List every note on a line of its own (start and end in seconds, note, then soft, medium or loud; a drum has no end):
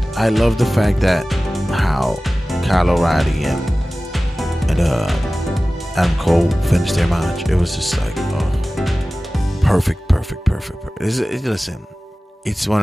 0.00 2.55 G4 medium
0.00 1.80 D5 medium
0.00 2.53 D5 medium
0.00 4.35 A5 medium
0.00 1.80 D6 medium
0.00 snare medium
0.13 closed hi-hat medium
0.13 open hi-hat loud
0.27 closed hi-hat medium
0.36 kick loud
0.36 snare loud
0.36 clap loud
0.36 closed hi-hat medium
0.51 closed hi-hat soft
0.61 0.82 G1 loud
0.61 0.72 C4 medium
0.61 0.72 F4 medium
0.61 0.72 G4 medium
0.61 0.72 C5 loud
0.61 closed hi-hat medium
0.61 open hi-hat loud
0.74 snare medium
0.74 closed hi-hat medium
0.84 0.93 G1 loud
0.84 0.95 C4 medium
0.84 0.95 F4 medium
0.84 0.95 G4 medium
0.84 0.95 D5 medium
0.84 kick loud
0.84 closed hi-hat medium
0.98 kick medium
0.98 snare medium
1.08 closed hi-hat medium
1.08 open hi-hat loud
1.21 closed hi-hat medium
1.31 1.42 G1 loud
1.31 1.43 C4 medium
1.31 1.43 F4 medium
1.31 1.43 G4 medium
1.31 1.43 D5 medium
1.31 kick loud
1.31 snare loud
1.31 clap loud
1.31 closed hi-hat medium
1.45 1.66 G2 loud
1.45 1.53 C4 medium
1.45 1.53 F4 medium
1.45 1.53 G4 medium
1.45 1.53 D5 loud
1.45 closed hi-hat soft
1.55 snare soft
1.55 closed hi-hat medium
1.55 open hi-hat loud
1.69 1.75 G1 loud
1.69 1.77 C4 medium
1.69 1.77 F4 medium
1.69 1.77 G4 medium
1.69 1.77 D5 medium
1.69 closed hi-hat soft
1.79 3.68 F4 medium
1.79 9.36 B4 medium
1.79 9.36 B5 medium
1.79 kick loud
1.79 closed hi-hat medium
2.00 6.94 G5 medium
2.00 closed hi-hat medium
2.00 open hi-hat loud
2.09 3.68 C4 medium
2.16 closed hi-hat medium
2.25 kick loud
2.25 snare loud
2.25 clap loud
2.25 closed hi-hat medium
2.50 2.71 F1 loud
2.50 2.61 C4 medium
2.50 2.61 F4 medium
2.50 2.61 A4 medium
2.50 2.61 E5 medium
2.50 closed hi-hat medium
2.50 open hi-hat loud
2.63 closed hi-hat medium
2.73 2.84 F1 loud
2.73 2.84 C4 loud
2.73 2.84 F4 medium
2.73 2.84 A4 medium
2.73 2.84 E5 loud
2.73 kick loud
2.73 closed hi-hat medium
2.87 3.08 F1 loud
2.87 3.01 C4 loud
2.87 3.01 F4 medium
2.87 3.01 A4 medium
2.87 3.01 E5 loud
2.87 kick medium
2.87 snare soft
2.97 closed hi-hat medium
2.97 open hi-hat loud
3.10 3.42 F1 loud
3.10 3.25 C4 medium
3.10 3.25 F4 medium
3.10 3.25 A4 medium
3.10 3.25 E5 medium
3.10 closed hi-hat soft
3.20 kick loud
3.20 snare loud
3.20 clap loud
3.20 closed hi-hat medium
3.34 closed hi-hat soft
3.44 3.53 F1 loud
3.44 3.55 C4 medium
3.44 3.55 F4 medium
3.44 3.55 A4 medium
3.44 3.55 E5 medium
3.44 closed hi-hat medium
3.44 open hi-hat loud
3.58 snare medium
3.58 closed hi-hat medium
3.68 6.77 E4 medium
3.68 kick loud
3.68 closed hi-hat medium
3.81 snare medium
3.91 5.33 B4 medium
3.91 closed hi-hat medium
3.91 open hi-hat loud
3.96 6.76 E5 medium
4.05 closed hi-hat medium
4.14 kick loud
4.14 snare loud
4.14 clap loud
4.14 closed hi-hat medium
4.38 4.60 E1 loud
4.38 4.50 B3 loud
4.38 4.50 E4 medium
4.38 4.50 G4 medium
4.38 4.50 B4 loud
4.38 closed hi-hat medium
4.38 open hi-hat loud
4.52 snare medium
4.52 closed hi-hat medium
4.62 4.71 E1 medium
4.62 4.73 B3 medium
4.62 4.73 E4 medium
4.62 4.73 G4 medium
4.62 4.73 D5 medium
4.62 kick loud
4.62 closed hi-hat medium
4.76 kick medium
4.76 snare medium
4.86 closed hi-hat medium
4.86 open hi-hat loud
4.99 closed hi-hat medium
5.09 5.20 E1 loud
5.09 5.21 B3 medium
5.09 5.21 E4 medium
5.09 5.21 G4 medium
5.09 5.21 D5 medium
5.09 kick loud
5.09 snare loud
5.09 clap loud
5.09 closed hi-hat medium
5.23 5.44 E1 loud
5.23 5.31 B3 loud
5.23 5.31 E4 medium
5.23 5.31 G4 medium
5.23 5.31 D5 loud
5.23 closed hi-hat soft
5.33 9.33 G4 medium
5.33 snare soft
5.33 closed hi-hat medium
5.33 open hi-hat loud
5.47 5.58 G1 loud
5.47 5.61 C4 medium
5.47 5.61 F4 medium
5.47 5.61 G4 medium
5.47 9.35 D5 medium
5.47 5.61 D5 medium
5.47 closed hi-hat medium
5.57 kick loud
5.57 closed hi-hat medium
5.80 closed hi-hat medium
5.80 open hi-hat loud
5.90 9.35 A5 medium
5.94 closed hi-hat medium
6.03 kick loud
6.03 snare loud
6.03 clap loud
6.03 closed hi-hat medium
6.27 6.49 G1 loud
6.27 6.39 C4 medium
6.27 6.39 F4 medium
6.27 6.39 G4 medium
6.27 6.39 D5 medium
6.27 closed hi-hat medium
6.27 open hi-hat loud
6.41 closed hi-hat medium
6.51 6.62 G1 loud
6.51 6.62 C4 loud
6.51 6.62 F4 medium
6.51 6.62 G4 medium
6.51 6.62 D5 loud
6.51 kick loud
6.51 closed hi-hat medium
6.65 6.86 G1 loud
6.65 6.79 C4 loud
6.65 6.79 F4 medium
6.65 6.79 G4 medium
6.65 6.79 D5 loud
6.65 kick medium
6.65 snare soft
6.75 closed hi-hat medium
6.75 open hi-hat loud
6.88 7.20 G1 loud
6.88 7.03 C4 medium
6.88 7.03 F4 medium
6.88 7.03 G4 medium
6.88 7.03 D5 loud
6.88 closed hi-hat medium
6.98 kick loud
6.98 snare loud
6.98 clap loud
6.98 closed hi-hat medium
7.12 closed hi-hat soft
7.22 7.30 G1 loud
7.22 7.33 C4 medium
7.22 7.33 F4 medium
7.22 7.33 G4 medium
7.22 7.33 D5 loud
7.22 closed hi-hat medium
7.22 open hi-hat loud
7.36 snare soft
7.36 closed hi-hat medium
7.46 kick loud
7.46 closed hi-hat medium
7.59 snare medium
7.59 closed hi-hat soft
7.69 closed hi-hat medium
7.69 open hi-hat loud
7.83 closed hi-hat medium
7.92 kick loud
7.92 snare loud
7.92 clap loud
7.92 closed hi-hat medium
8.06 closed hi-hat soft
8.16 8.38 G1 loud
8.16 8.28 C4 medium
8.16 8.28 F4 medium
8.16 8.28 G4 medium
8.16 8.28 C5 loud
8.16 clap soft
8.16 closed hi-hat medium
8.16 open hi-hat loud
8.30 snare medium
8.30 closed hi-hat medium
8.40 8.49 G1 loud
8.40 8.51 C4 medium
8.40 8.51 F4 medium
8.40 8.51 G4 medium
8.40 8.51 D5 medium
8.40 kick loud
8.40 snare loud
8.40 closed hi-hat medium
8.54 kick medium
8.54 snare medium
8.54 closed hi-hat soft
8.64 snare loud
8.64 closed hi-hat medium
8.64 open hi-hat loud
8.77 8.85 G1 loud
8.77 8.86 C4 medium
8.77 8.86 F4 medium
8.77 8.86 G4 medium
8.77 8.86 E5 loud
8.77 closed hi-hat medium
8.87 9.02 G1 medium
8.87 9.04 C4 medium
8.87 9.04 F4 medium
8.87 9.04 D5 medium
8.87 kick loud
8.87 snare loud
8.87 clap loud
8.87 closed hi-hat medium
9.01 closed hi-hat soft
9.11 snare soft
9.11 closed hi-hat medium
9.11 open hi-hat loud
9.25 snare loud
9.25 closed hi-hat medium
9.35 9.57 G1 loud
9.35 9.53 D4 medium
9.35 9.53 G4 medium
9.35 11.20 G4 medium
9.35 9.53 B4 medium
9.35 9.53 G5 loud
9.35 kick loud
9.35 crash medium
9.43 11.20 D5 medium
9.50 11.20 A5 medium
9.56 11.20 B5 medium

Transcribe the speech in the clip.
I love the fact that how Kyle O'Reilly and and um, Adam Cole finished their match. It was just like, oh, perfect, perfect, perfect. perfect. It's, listen, it's one